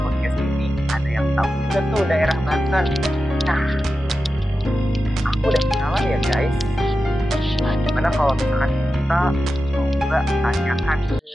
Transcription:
0.00 0.34 C3 medium
0.00 0.36 F3 medium
0.00 8.90 F3 medium
0.00 6.76 G#3 medium
0.00 0.40 A#3 medium
0.00 0.40 C4 medium
0.00 0.34 D#4 medium
0.00 0.40 D#4 medium
0.00 0.39 F4 medium
0.00 0.39 G4 medium
0.00 0.22 C5 medium
0.00 0.40 D#5 loud
0.00 0.40 F5 medium
0.00 0.39 G5 loud
0.11 0.36 C2 loud
0.36 0.75 C#2 loud
0.36 4.61 C#3 medium
0.36 1.13 F3 medium
0.36 1.13 G#3 medium
0.36 1.14 C#4 medium
0.36 2.49 F4 medium
0.77 1.41 C#2 loud
0.90 clap loud
1.18 1.43 C#4 medium
1.18 1.45 C#5 medium
1.43 1.94 C#2 loud
1.43 1.69 G#4 medium
1.43 1.69 G#5 loud
1.70 1.95 F3 medium
1.70 1.95 G#3 medium
1.70 1.95 C#4 medium
1.70 1.96 G4 medium
1.70 1.96 G5 loud
1.70 clap medium
1.96 2.23 F2 loud
1.96 2.35 F4 medium
1.96 2.35 F5 loud
1.96 clap medium
2.24 2.49 C2 loud
2.51 2.89 C#2 loud
2.51 4.61 F3 medium
2.51 4.62 G#3 medium
2.51 3.30 C#4 medium
2.51 4.64 G4 medium
2.51 2.77 G4 medium
2.51 2.79 G5 loud
2.76 3.03 F4 medium
2.76 3.05 F5 medium
2.91 3.04 C#2 loud
3.03 3.81 C#2 loud
3.03 3.11 D#4 medium
3.03 3.10 D#5 medium
3.03 clap loud
3.30 4.08 C#4 medium
3.30 4.07 C#5 medium
3.85 4.10 C#2 loud
3.85 clap medium
4.10 4.36 C#2 medium
4.10 clap medium
4.38 4.63 G1 medium
4.65 5.03 G#1 loud
4.65 8.90 C3 medium
4.65 5.01 F3 medium
4.65 5.01 A#3 soft
4.65 5.01 C4 medium
4.65 8.90 D#4 medium
5.05 5.69 G#1 loud
5.17 clap loud
5.44 5.71 C4 medium
5.44 5.70 C5 medium
5.71 6.22 G#1 loud
5.71 5.98 G#4 medium
5.71 5.99 G#5 loud
5.98 6.23 F3 medium
5.98 6.23 A#3 soft
5.98 6.24 C4 medium
5.98 6.25 G4 medium
5.98 6.27 G5 loud
5.98 clap medium
6.24 6.51 C2 loud
6.24 6.63 F4 medium
6.24 6.62 F5 loud
6.24 clap medium
6.53 6.78 G1 medium
6.78 7.17 G#1 loud
6.78 8.91 G3 medium
6.78 7.05 G4 medium
6.78 7.06 G5 loud
7.05 7.32 F4 medium
7.05 7.33 F5 loud
7.20 7.32 G#1 loud
7.32 8.10 G#1 loud
7.32 7.83 D#4 medium
7.32 7.85 D#5 loud
7.32 clap loud
7.59 8.89 F3 medium
7.59 8.90 A#3 medium
7.59 8.40 C4 medium
7.86 8.11 D#4 medium
7.86 8.10 D#5 loud
8.12 8.39 G#1 loud
8.12 8.19 D#4 medium
8.12 8.18 D#5 medium
8.12 clap medium
8.39 8.66 G#1 loud
8.39 8.78 C4 medium
8.39 8.78 C5 medium
8.39 clap medium
8.68 8.93 C2 medium
8.92 9.31 C#2 loud
8.92 11.06 C#3 medium
8.92 11.06 F3 medium
8.92 11.05 G#3 medium
8.92 11.05 F4 medium
9.20 9.97 F3 medium
9.20 9.97 G#3 medium
9.20 9.74 C#4 medium
9.34 9.98 C#2 loud
9.47 clap loud
9.73 10.00 C#4 medium
9.73 10.01 C#5 medium
10.01 10.51 C#2 loud
10.01 10.27 G#4 medium
10.01 10.29 G#5 loud
10.27 10.54 G4 medium
10.27 10.53 G5 loud
10.27 clap medium
10.54 10.80 F2 loud
10.54 10.94 F4 medium
10.54 10.93 F5 medium
10.54 clap loud
10.82 11.07 G1 medium
11.08 11.19 G#1 loud
11.08 11.19 C3 medium
11.08 11.19 G#3 medium
11.08 11.19 A#3 medium
11.08 11.19 C4 medium
11.08 11.19 D#4 medium

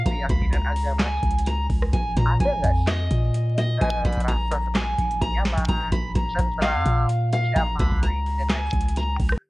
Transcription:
0.06 0.28 A#1 loud
0.06 0.25 A#5 medium
0.06 kick loud
0.06 closed hi-hat medium
0.29 1.19 C#2 loud
0.29 0.49 B5 medium
0.29 kick loud
0.29 closed hi-hat medium
0.42 kick loud
0.53 0.97 A#5 medium
0.53 closed hi-hat medium
0.76 open hi-hat medium
0.99 1.44 G#5 loud
0.99 snare loud
0.99 clap medium
0.99 closed hi-hat medium
1.23 1.68 C#2 loud
1.23 kick medium
1.23 closed hi-hat soft
1.31 closed hi-hat medium
1.39 closed hi-hat medium
1.47 1.66 A#5 medium
1.47 closed hi-hat medium
1.70 1.93 C#2 loud
1.70 kick loud
1.70 open hi-hat medium
1.82 cross-stick loud
1.93 2.16 A#1 loud
1.93 2.12 G#5 medium
1.93 kick loud
1.93 closed hi-hat medium
2.17 2.39 A#2 loud
2.17 2.36 A#5 medium
2.17 kick loud
2.17 closed hi-hat medium
2.40 2.63 A#1 loud
2.40 2.84 G#5 medium
2.40 kick medium
2.40 closed hi-hat medium
2.64 3.09 F2 loud
2.64 kick loud
2.64 closed hi-hat medium
2.87 3.54 D#5 medium
2.87 snare loud
2.87 clap medium
2.87 closed hi-hat medium
3.11 3.78 A#2 loud
3.11 kick medium
3.11 closed hi-hat medium
3.34 closed hi-hat medium
3.57 3.76 D#5 medium
3.57 closed hi-hat medium
3.81 4.03 A#1 loud
3.81 4.00 G#5 medium
3.81 kick loud
3.81 closed hi-hat medium
4.04 4.94 A#1 loud
4.04 4.23 B5 medium
4.04 kick medium
4.04 closed hi-hat soft
4.12 closed hi-hat medium
4.17 kick loud
4.17 closed hi-hat medium
4.28 4.72 A#5 medium
4.28 closed hi-hat medium
4.51 cross-stick medium
4.51 closed hi-hat medium
4.75 5.19 G#5 medium
4.75 snare loud
4.75 clap medium
4.75 closed hi-hat medium
4.98 5.21 A#1 loud
4.98 kick medium
4.98 closed hi-hat medium
5.11 closed hi-hat medium
5.21 5.56 A#1 loud
5.21 5.40 A#5 medium
5.21 kick medium
5.21 closed hi-hat medium
5.45 snare loud
5.45 closed hi-hat soft
5.57 5.68 A#1 loud
5.57 kick loud
5.57 closed hi-hat medium
5.68 5.91 A#1 loud
5.68 5.87 A#5 medium
5.68 kick loud
5.68 closed hi-hat medium
5.92 6.14 A#1 loud
5.92 6.11 B5 loud
5.92 kick medium
5.92 closed hi-hat medium
6.15 6.38 A#1 loud
6.15 6.59 A#5 medium
6.15 kick medium
6.15 closed hi-hat medium
6.39 6.76 A#1 loud
6.39 kick loud
6.39 closed hi-hat medium
6.62 7.28 F5 medium
6.62 snare loud
6.62 clap medium
6.62 closed hi-hat medium
6.75 6.85 F2 loud
6.86 7.53 A#2 loud
6.86 kick medium
6.86 closed hi-hat medium
7.09 closed hi-hat medium
7.33 7.52 F5 medium
7.33 closed hi-hat medium
7.56 7.78 A#1 loud
7.56 7.75 A#5 medium
7.56 kick loud
7.56 closed hi-hat medium
7.79 8.69 C#2 loud
7.79 7.99 B5 medium
7.79 kick loud
7.79 closed hi-hat medium
7.92 kick loud
8.03 8.47 A#5 medium
8.03 closed hi-hat medium
8.26 open hi-hat medium
8.50 8.94 G#5 loud
8.50 snare loud
8.50 clap medium
8.50 closed hi-hat medium
8.73 9.18 C#2 loud
8.73 kick loud
8.73 closed hi-hat soft
8.81 closed hi-hat medium
8.89 closed hi-hat medium
8.97 9.16 A#5 medium
8.97 closed hi-hat medium
9.20 9.38 C#2 loud
9.20 kick loud
9.20 open hi-hat medium
9.32 cross-stick loud

